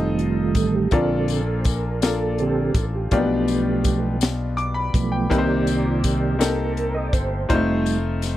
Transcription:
Already playing: F1 D#3 G3 A3 C4 D#4 F4 A4 D#5
0.19 F4, closed hi-hat
0.55 A1 A4, kick, closed hi-hat, tambourine
0.76 G4
0.91 A#1 A#2 D3 A#3 C4 D4 F4 A4 D5, kick, closed hi-hat
0.95 F4
1.28 A4, closed hi-hat, tambourine
1.59 C5
1.64 kick, closed hi-hat, tambourine
1.69 A#4
2.02 A#3 D4 F4 A4 D5, snare, closed hi-hat, tambourine
2.38 D3 C4 G4 A4, closed hi-hat
2.75 A1 A4, kick, closed hi-hat, tambourine
2.95 G4
3.11 B1 B2 F3 A3 A#3 B3 D4 F4 G4 D5, kick, closed hi-hat
3.18 B3
3.48 closed hi-hat, tambourine
3.84 kick, closed hi-hat, tambourine
4.21 snare, closed hi-hat, tambourine
4.57 D6, closed hi-hat
4.74 B5
4.94 B1 F3 A3 B3, kick, closed hi-hat, tambourine
5.12 G5
5.29 C2 C3 D#3 A#3 C4 D#4 G4 B4 D5, kick, closed hi-hat
5.38 C5
5.67 closed hi-hat, tambourine
5.86 F4
6.04 G4, kick, closed hi-hat, tambourine
6.39 A#3 C4 D#4 G4 A4 A#4, snare, closed hi-hat, tambourine
6.77 closed hi-hat
6.95 D#5
7.07 D5
7.13 G1 C5, kick, closed hi-hat, tambourine
7.49 F1 G3 A3 C4 D#4 F4 C5, kick, closed hi-hat
7.55 A3
7.86 closed hi-hat, tambourine
8.22 snare, closed hi-hat, tambourine

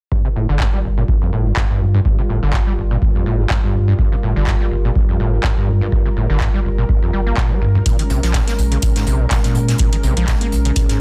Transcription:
0.12 G2 G3 F4 A#4, kick
0.25 C3
0.36 G1 A2
0.49 G1 D3
0.60 G2, kick, clap
0.73 G3
0.84 G1
0.98 A#2
1.08 G1, kick
1.22 F2
1.33 G1 A2
1.46 G2
1.57 G2, kick, clap
1.70 G2
1.81 F2 G2
1.94 G2
2.05 G2, kick
2.18 C3
2.29 G1 A2
2.43 G1 D3
2.53 G2, kick, clap
2.67 G3
2.78 G1
2.91 A#2
3.02 G1, kick
3.15 F2
3.26 G1 A2
3.39 G2
3.50 G2, kick, clap
3.64 G2
3.75 F2 G2
3.88 G2
3.99 G2, kick
4.12 C3
4.23 G1 A2
4.36 G1 D3
4.47 G2, kick, clap
4.60 G3
4.71 G1
4.85 A#2
4.96 G1, kick
5.09 F2
5.20 G1 A2
5.33 G2
5.44 G2, kick, clap
5.57 G2
5.68 F2 G2
5.81 G2
5.92 G2, kick
6.06 C3
6.16 G1 A2
6.30 G1 D3
6.41 G2, kick, clap
6.54 G3
6.65 G1
6.78 A#2
6.89 G1, kick
7.02 F2
7.13 G1 G3
7.26 A#3
7.37 A#2, kick, clap
7.51 G3
7.62 G1 G2
7.75 F2
7.86 A#2 G#3 C#4, kick, closed hi-hat
7.99 D#3, closed hi-hat
8.10 A#1 C3, closed hi-hat
8.23 A#1 F3, snare, closed hi-hat
8.34 A#2, kick, snare, clap, closed hi-hat
8.47 A#3, snare, closed hi-hat
8.58 A#1, closed hi-hat
8.72 C#3, closed hi-hat
8.82 A#1, kick, closed hi-hat
8.96 G#2, snare, closed hi-hat
9.07 A#1 C3, closed hi-hat
9.20 A#2
9.30 A#2, kick, snare, clap, closed hi-hat
9.44 A#2, snare, closed hi-hat
9.55 G#2 A#2, closed hi-hat
9.68 A#2, snare, closed hi-hat
9.78 A#2, kick, closed hi-hat
9.93 D#3, closed hi-hat
10.03 A#1 C3, closed hi-hat
10.17 A#1 F3, closed hi-hat
10.28 A#2, kick, snare, clap, closed hi-hat
10.41 A#3, closed hi-hat
10.52 A#1, closed hi-hat
10.65 C#3, closed hi-hat
10.76 A#1, kick, closed hi-hat
10.89 G#2, snare, closed hi-hat

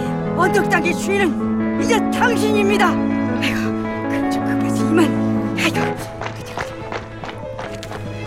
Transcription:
Already playing: E3 G#3 B3 G#4
0.06 E2
0.26 G#3
0.45 G#4
0.64 E2
0.83 F#2
1.01 G#2
1.20 A2
1.40 A3
1.60 E4
1.79 C#4
1.98 F#4
2.16 C#4
2.33 A2
2.53 A3
2.73 E4
2.90 C#4
3.10 E4
3.28 B3
3.36 C#4
3.46 A2
3.65 A3
3.85 E4
4.04 C#4
4.23 F#4
4.42 C#4
4.60 A2
4.79 A3
4.99 E4
5.16 A2
5.36 G#2
5.53 F#2
5.73 E2 B3 G#4, muted clean electric guitar stroke

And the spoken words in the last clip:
언덕 땅의 주인은 이제 당신입니다. 아이고, 그럼 좀 급하지 이만. 아이고.